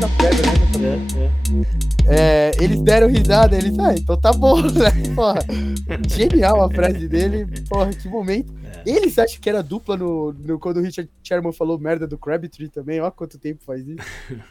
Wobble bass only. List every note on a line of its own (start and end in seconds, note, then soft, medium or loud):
0.00 0.54 B1 medium
0.55 1.62 C#2 loud
1.63 2.34 G#1 loud
2.53 3.41 G#1 loud
3.43 4.49 C#2 loud
4.50 5.21 G#1 loud
5.40 5.93 C#2 loud
5.94 6.29 C#2 medium
6.30 7.37 C#2 loud
7.38 8.08 G#1 loud
8.28 9.16 G#1 loud
9.18 10.24 C#2 medium
10.25 10.96 G#1 medium
10.97 12.04 B1 loud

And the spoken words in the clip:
na prévia, né, JP? É, é. É, eles deram risada, eles, ah, então tá bom, né? Porra, genial a frase dele, porra, que momento. É. Eles acham que era dupla no, no, quando o Richard Sherman falou merda do Crabtree também, ó quanto tempo faz isso.